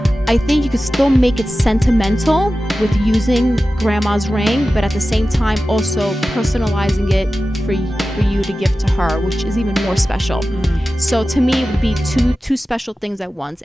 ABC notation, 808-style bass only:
X:1
M:4/4
L:1/16
Q:1/4=136
K:Ador
V:1 name="808-style bass" clef=bass
A,,,8- A,,,2 A,,,2 z2 A,,,2 | A,,,8- A,,,2 A,,,2 A,,,4 | D,,8- D,,2 D,,3 C,, D,,2 | D,,4 F,, D,, z4 D,,2 D,,2 D,,2 |
A,,,8- A,,,2 A,,,2 z2 A,,,2 | A,,,8- A,,,2 A,,,2 A,,,4 | D,,8- D,,2 D,,3 C,, D,,2 |]